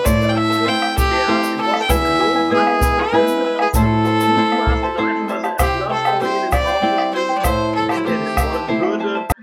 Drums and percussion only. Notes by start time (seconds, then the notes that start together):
0.06 bombo low, shaker
0.22 shaker
0.52 bombo rim, shaker
0.82 bombo rim
0.98 bombo low, shaker
1.44 shaker
1.74 bombo rim
1.89 bombo low, shaker
2.05 shaker
2.36 bombo rim
2.67 bombo rim
2.81 bombo low, shaker
3.28 shaker
3.59 bombo rim
3.74 bombo rim, bombo low, shaker
4.05 bombo rim, shaker
4.20 shaker
4.52 bombo rim
4.67 bombo low
5.29 shaker
5.44 bombo rim, shaker
5.59 bombo rim, bombo low, shaker
6.05 bombo rim, shaker
6.21 shaker
6.52 bombo rim, bombo low, shaker
6.67 shaker
6.98 bombo rim
7.44 bombo rim, bombo low, shaker
7.89 bombo rim, shaker
8.07 shaker
8.37 bombo rim, bombo low, shaker
8.53 shaker
8.83 bombo rim